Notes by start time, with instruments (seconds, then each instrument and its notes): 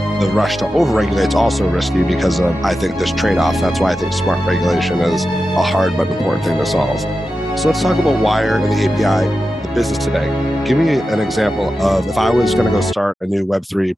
Already playing: double bass section G#1, cello section G#2, viola section G#3 C4, violin section D#4 D#5 C6
0.41 violin section G#5
0.75 double bass section C#2, cello section C#2, viola section G#3 C#4, violin section C#5 F#5
1.48 violin section E5
1.82 viola section G#3 C#4, violin section E4 C#5 F#5
2.90 double bass section E1, cello section E2, viola section G#3 C#4, violin section E4 C#5 G#5
3.98 double bass section F#1, cello section F#2, viola section F#3 E4, violin section A4 A5
4.71 violin section F#5
5.08 viola section D#3 D#4, violin section D#5 A5
5.84 violin section D#5
6.20 double bass section G#1, cello section G#2, violin section G#4 C5 E5
7.29 double bass section A1, cello section A2, viola section C#4, violin section F#4 C#5 F#5
7.33 viola section F#3
7.88 violin section E4
8.44 double bass section G#1, cello section G#2, viola section F#3 C4, violin section D#4 G#4 G#5
9.23 violin section D#5
9.64 double bass section C#2, cello section C#3, viola section E3 C#4, violin section E4 G#4 C#5
10.93 viola section E3, violin section F#5
11.34 viola section F#3
11.76 viola section G#3, violin section E5
12.13 double bass section F#1, cello section F#2, viola section A3 F#4, violin section F#4 A4 F#5
12.67 viola section E4, violin section A4
12.85 violin section A5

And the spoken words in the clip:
the rush to overregulate is also risky because of, I think, this trade off. That's why I think smart regulation is a hard but important thing to solve. So let's talk about Wyre and the API, the business today. Give me an example of if I was going to go start a new Web3